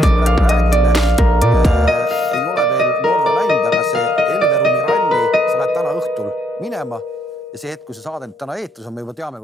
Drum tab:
HH |x-x-x-x-x-x-x-x-|----------------|----------------|----------------|
CP |--------x-------|----------------|----------------|----------------|
SD |--------o-------|----------------|----------------|----------------|
BD |o--o------o---o-|----------------|----------------|----------------|

HH |----------------|
CP |----------------|
SD |----------------|
BD |----------------|